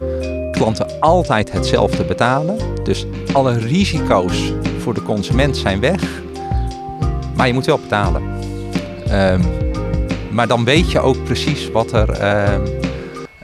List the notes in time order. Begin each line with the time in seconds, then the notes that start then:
Already playing: D#2 D#3 C4 F4 G4 C5
0.20 D#5, closed hi-hat, maracas
0.53 snare, closed hi-hat, maracas
0.88 D5, closed hi-hat, maracas
1.08 A#1
1.21 closed hi-hat, maracas
1.42 muted fingered electric bass stroke
1.54 C2 D#3 C4 C5, closed hi-hat, high woodblock, maracas
1.59 F4 G4
1.76 closed hi-hat
1.90 snare, closed hi-hat, maracas
2.24 C5, open hi-hat, high woodblock, maracas
2.57 G1 G3 D4 A#4, closed hi-hat, maracas
2.61 F4 A#4
2.92 closed hi-hat, maracas
3.13 snare
3.26 snare, closed hi-hat, maracas
3.61 closed hi-hat, maracas
3.81 F1
3.93 F1 F3 C4, maracas
3.97 D#4 A#4, closed hi-hat
4.26 G#1 F3 C4, closed hi-hat, high woodblock, maracas
4.31 D#4 G#4
4.49 closed hi-hat
4.62 snare, closed hi-hat, maracas
4.96 closed hi-hat, high woodblock, maracas
5.17 closed hi-hat
5.28 D#2 D#3 C4, kick, closed hi-hat, maracas
5.33 F4 G4
5.66 closed hi-hat, maracas
6.00 snare, closed hi-hat, maracas
6.34 G5, closed hi-hat, maracas
6.51 A#1, kick
6.67 maracas
6.71 closed hi-hat
6.88 muted fingered electric bass stroke
6.99 C2 D#3 C4 F4 F5, kick, closed hi-hat, high woodblock, maracas
7.06 G4
7.22 closed hi-hat
7.35 closed hi-hat, maracas
7.40 snare
7.70 open hi-hat, high woodblock, maracas
8.02 G1 G3 D4 F4 F5, kick, closed hi-hat, maracas
8.08 G#4
8.15 A#4
8.39 closed hi-hat, maracas
8.72 D5, snare, closed hi-hat, maracas
9.06 kick, closed hi-hat, maracas
9.27 F1
9.38 F1 F3 C4, kick, maracas
9.42 D#4 A#4 C5, closed hi-hat
9.61 muted fingered electric bass stroke, kick
9.71 F3 C4, closed hi-hat, high woodblock, maracas
9.76 G#1 D#4 G#4
9.84 A#4
9.94 kick, closed hi-hat
10.08 snare, closed hi-hat, maracas
10.41 open hi-hat, high woodblock, maracas
10.74 D#2 D#3 C4, kick, closed hi-hat, maracas
10.79 F4 F#4
10.87 G4
11.11 closed hi-hat, maracas
11.44 A#4, snare, closed hi-hat, maracas
11.79 closed hi-hat, maracas
11.96 A#1, kick
12.12 C5, closed hi-hat, maracas
12.33 muted fingered electric bass stroke
12.45 C2 D#3 C4, kick, closed hi-hat, high woodblock, maracas
12.49 F4 G4
12.66 closed hi-hat
12.80 closed hi-hat, maracas
12.84 A#4, snare
13.15 open hi-hat, high woodblock, maracas